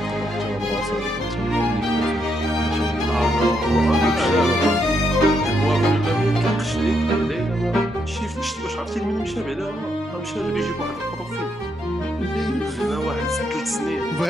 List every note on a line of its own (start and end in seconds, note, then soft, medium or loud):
0.00 0.61 G#1 medium
0.00 0.59 G#3 medium
0.00 0.59 C4 medium
0.00 0.29 D#4 medium
0.00 0.58 G#4 loud
0.00 0.08 D#5 loud
0.28 0.39 F4 medium
0.28 0.35 F5 loud
0.39 0.60 D#4 medium
0.39 0.47 D#5 loud
0.59 1.20 F1 medium
0.59 1.20 G#3 medium
0.59 1.20 C4 medium
0.59 0.79 G#4 loud
0.59 1.20 G#4 loud
0.59 0.80 G#5 loud
0.79 1.00 C5 loud
0.79 0.88 C6 loud
1.00 1.20 D5 loud
1.00 1.20 D6 loud
1.20 1.82 A#1 medium
1.20 1.80 A#3 medium
1.20 1.81 D4 medium
1.20 1.80 F4 medium
1.20 1.28 C5 loud
1.20 1.29 C6 loud
1.49 1.60 A#4 loud
1.49 1.61 A#5 loud
1.60 1.81 G#4 loud
1.60 1.69 G#5 loud
1.81 2.99 D#2 loud
1.81 2.40 A#3 medium
1.81 2.39 D#4 medium
1.81 1.89 G4 loud
1.81 2.40 G4 loud
1.81 2.01 G5 loud
2.01 2.09 F4 loud
2.01 2.09 F5 loud
2.21 2.42 D#4 loud
2.21 2.41 D#5 loud
2.41 3.00 A#3 medium
2.41 3.00 D#4 medium
2.41 3.02 D#4 medium
2.41 2.50 G4 medium
2.41 2.71 G5 loud
2.70 2.75 G#4 loud
2.70 2.82 G#5 loud
2.81 3.01 G4 loud
2.81 2.89 G5 loud
3.00 3.51 D2 loud
3.00 3.60 F4 loud
3.00 3.21 G#4 loud
3.00 3.08 G#5 loud
3.20 3.41 A#4 loud
3.20 3.40 A#5 loud
3.40 3.50 A#3 loud
3.40 3.50 F4 loud
3.40 3.48 C5 loud
3.40 3.61 C6 loud
3.60 4.12 D#2 loud
3.60 4.21 G4 loud
3.60 3.69 A#4 loud
3.60 3.91 A#5 loud
3.92 3.96 G#4 loud
3.92 4.02 G#5 loud
4.01 4.11 G3 loud
4.01 4.11 D#4 loud
4.01 4.22 G4 loud
4.01 4.21 G5 loud
4.21 4.72 F2 loud
4.21 4.82 F4 loud
4.21 4.41 A#4 loud
4.21 4.41 A#5 loud
4.42 4.61 D5 loud
4.42 4.62 D6 loud
4.61 4.71 G#3 loud
4.61 4.71 D4 loud
4.61 4.82 F5 loud
4.61 4.82 F6 loud
4.82 5.33 G1 loud
4.82 5.41 D#4 loud
4.82 5.12 D#5 loud
4.82 5.12 D#6 loud
5.13 5.23 C5 loud
5.13 5.23 C6 loud
5.21 5.31 G3 loud
5.21 5.31 D#4 loud
5.21 5.43 A#4 loud
5.21 5.42 A#5 loud
5.43 5.94 G#1 loud
5.43 6.05 F4 loud
5.43 5.73 G#4 loud
5.43 5.52 G#5 loud
5.72 5.83 A#4 loud
5.72 5.78 A#5 loud
5.82 5.93 F3 medium
5.82 5.93 D#4 loud
5.82 5.90 G#4 loud
5.82 5.91 G#5 loud
6.03 6.58 A#1 loud
6.03 6.67 D4 loud
6.03 6.35 G4 loud
6.03 6.11 G5 loud
6.35 6.46 F4 loud
6.35 6.40 F5 loud
6.44 6.56 G#3 medium
6.44 6.56 A#3 medium
6.44 6.68 D4 medium
6.44 6.52 D5 loud
6.66 7.21 D#2 loud
6.66 7.32 D#4 loud
6.66 7.27 D#4 medium
6.66 7.30 D#5 loud
7.09 7.20 G3 loud
7.09 7.20 A#3 loud
7.32 7.85 A#1 loud
7.32 7.52 D#4 loud
7.53 7.74 F4 medium
7.73 7.84 G3 medium
7.73 7.84 A#3 medium
7.73 7.82 G4 loud
7.94 8.53 D#2 medium
7.94 8.15 G3 medium
7.94 8.02 G4 medium
7.94 8.03 G5 medium
7.94 8.53 A#5 soft
8.16 8.37 A#3 medium
8.16 8.24 A#4 medium
8.16 8.36 A#5 medium
8.35 8.45 C4 medium
8.35 8.56 C5 medium
8.35 8.57 C6 medium
8.56 9.17 D#2 medium
8.56 8.65 A#3 medium
8.56 8.87 A#4 medium
8.56 9.19 G5 soft
8.56 8.88 A#5 medium
8.87 8.92 G#3 medium
8.87 8.98 G#4 medium
8.87 8.98 G#5 medium
8.98 9.18 G3 medium
8.98 9.18 G4 medium
8.98 9.06 G5 medium
9.18 9.79 G#1 medium
9.18 9.38 F3 medium
9.18 9.39 F4 medium
9.18 9.27 F5 medium
9.18 9.78 G#5 soft
9.38 9.47 D#3 medium
9.38 9.59 D#4 medium
9.38 9.47 D#5 medium
9.58 9.79 D3 medium
9.58 9.78 D4 medium
9.58 9.79 D5 medium
9.78 10.39 G1 medium
9.78 9.87 D#3 medium
9.78 10.09 D#4 medium
9.78 10.09 D#5 medium
9.78 10.99 C6 medium
10.08 10.13 F3 medium
10.08 10.20 F4 medium
10.08 10.19 F5 medium
10.17 10.39 D#3 medium
10.17 10.39 D#4 medium
10.17 10.38 D#5 medium
10.38 10.98 F1 medium
10.38 10.59 G#3 medium
10.38 10.59 G#4 medium
10.38 10.59 G#5 medium
10.57 10.79 C4 medium
10.57 10.79 C5 medium
10.57 10.78 C6 medium
10.78 10.99 D4 medium
10.78 10.88 D5 medium
10.78 10.98 D6 medium
10.98 11.59 A#1 medium
10.98 11.29 C4 medium
10.98 11.07 C5 medium
10.98 11.58 A#5 medium
10.98 11.29 C6 medium
11.28 11.34 A#3 medium
11.28 11.40 A#4 medium
11.28 11.39 A#5 medium
11.38 11.48 G#3 medium
11.38 11.60 G#4 medium
11.38 11.59 G#5 medium
11.58 12.81 D#2 medium
11.58 11.68 G3 medium
11.58 11.68 G4 medium
11.58 11.66 G5 medium
11.58 12.19 A#5 medium
11.78 12.00 F3 medium
11.78 12.00 F4 medium
11.78 11.86 F5 medium
11.98 12.21 D#3 medium
11.98 12.08 D#4 medium
11.98 12.19 D#5 medium
12.19 12.29 G3 medium
12.19 12.50 G4 medium
12.19 12.49 G5 medium
12.19 12.80 G5 medium
12.50 12.55 G#3 medium
12.50 12.61 G#4 medium
12.50 12.60 G#5 medium
12.60 12.80 G3 medium
12.60 12.68 G4 medium
12.60 12.68 G5 medium
12.79 13.39 D2 medium
12.79 13.01 G#3 medium
12.79 12.87 G#4 medium
12.79 13.39 F5 medium
12.79 12.87 G#5 medium
12.99 13.08 A#3 medium
12.99 13.19 A#4 medium
12.99 13.08 A#5 medium
13.19 13.29 C4 medium
13.19 13.40 C5 medium
13.19 13.27 C6 medium
13.40 14.01 D#2 medium
13.40 13.70 A#3 medium
13.40 13.70 A#4 medium
13.40 14.01 G5 medium
13.40 13.70 A#5 medium
13.69 13.81 G#3 medium
13.69 13.81 G#4 medium
13.69 13.80 G#5 medium
13.79 13.89 G3 medium
13.79 14.00 G4 medium
13.79 14.00 G5 medium
14.00 14.26 F2 medium
14.00 14.21 A#3 medium
14.00 14.20 A#4 medium
14.00 14.26 G#5 medium
14.00 14.20 A#5 medium
14.20 14.26 D4 medium
14.20 14.26 D5 medium
14.20 14.26 D6 medium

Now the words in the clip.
تقدر ديرها البارسا هي تعطي نيكو فيه. ولا شي آه non. واحد من دوك الشباب؟ غوارديولا ما يطلقش ليك بعدا إلا ما شي واش عرفتي من مشى بعدا هو؟ مشى بيجيب واحد ال profil. اللي من هنا واحد ثلاث سنين. بغا